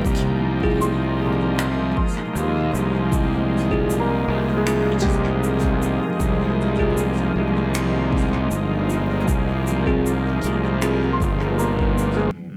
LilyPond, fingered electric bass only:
\new Staff \with { instrumentName = "Fingered electric bass" } { \clef bass \time 4/4 \key f \dorian \tempo 4 = 78 c,2~ c,8 r8 ees,8 c,8~ | c,4. c,2 r8 | c,4. c,4. g,,4 | c,4. c,4 g,,4. | }